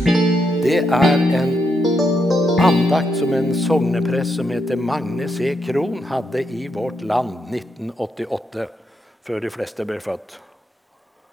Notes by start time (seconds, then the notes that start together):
0.06 F3 A#3 D4 G#4
0.15 A4
1.02 F3 A#3 D#4 G4
1.84 F4 A#4
1.99 A4 D5
2.30 G4 C5
2.48 F4 A#4
2.58 F3 A#3
2.65 D4 G4